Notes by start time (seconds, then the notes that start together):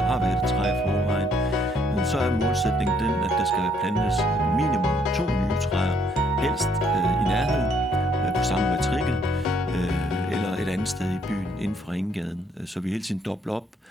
Already playing: F#5
0.00 A#1 E4 F#4 A#4 C#5 F#5
0.20 A#1 E4 F#4 A#4 C#5 F#5
0.42 B1 B2 D#4 F#4 B4 C#5 E5
0.49 F#5
0.64 D#5
0.86 F#1 D#4 F#4 B4 C#5 F#5
1.08 D#4 F#4 B4 C#5 F#5
1.31 B1 D#4 F#4 B4 C#5 G#5
1.52 D#4 F#4 B4 C#5 F#5
1.75 C#2 D#4 F#4 B4 C#5 G#5
1.97 E1 D#4 F#4 B4 C#5 F#5
2.19 F1 D#4 F#4 B4 C#5 F#5
2.41 F#1 F#4 A#4 C#5 F#5
2.64 C#2 F#4 A#4 E5
2.86 F#4 A#4 C#5 A#5
3.08 D#2 F#4 A#4 C#5
3.29 F#4 A#4 C#5 G#5
3.51 C#2 F#4 A#4 D#5 A#5
3.74 F#4 A#4 C#5
3.95 A#1 F#4 A#4 C#5 F#5
4.07 A#1
4.17 G#1 G#2 G#4 B4 D#5 G#5
4.39 D#2 G#4 B4 D#5
4.61 G#4 B4 D#5
4.84 C#2 G#4 B4 C#5
5.05 G#4 B4 D#5
5.28 B1 G#4 B4 D#5
5.50 F1 G#4 B4 D#5
5.71 F#1 E4 F#4 A#4 C#5 F5
5.78 F#5
6.16 C#2 E4 F#4 A#4 C#5 F#5 A#5
6.37 E4 F#4 A#4 C#5 F#5
6.59 G#1 E4 F#4 A#4 C#5 F#5
6.81 E4 F#4 A#4 C#5 E5 G#5
7.03 A#1 E4 F#4 A#4 C#5 F#5
7.25 A#1 E4 F#4 A#4 C#5 F#5 G#5
7.42 D#5
7.48 B1 B2 D#4 F#4 B4 C#5 E5 F#5
7.71 F#5
7.92 F#1 D#4 F#4 B4 C#5 F#5
8.12 D#4 F#4 B4 C#5 F#5
8.35 B1 D#4 F#4 B4 C#5 F#5
8.56 D#4 F#4 B4 C#5 F#5
8.78 C#2 D#4 F#4 B4 C#5 F#5
9.00 E1 D#4 F#4 B4 C#5 F#5
9.22 F1 D#4 F#4 B4 C#5 F#5
9.45 F#1 C#4 F#4 A#4 F#5
9.67 A#1 C#4 F#4 A#4 F#5
9.88 C#2 C#4 F#4 A#4 F#5
10.10 F#2 C#4 F#4 A#4 F#5
10.33 C#4 F#4 A#4 F#5
10.56 F#1 C#4 F#4 A#4 F#5
10.77 F#1 C#4 F#4 A#4 F#5
11.00 G1 C#4 F#4 A#4 F#5
11.22 G#1 G#2 B3 D#4 G#4 D#5
11.44 B1 B3 D#4 G#4 D#5
11.66 D#2 B3 D#4 G#4 C#5
11.88 G#2 B3 D#4 G#4 D#5
12.09 B3 D#4 G#4 D#5
12.31 G#1 B3 D#4 G#4 D#5
12.54 F#1 B3 D#4 G#4 D#5
12.76 G1 B3 D#4 G#4 A#4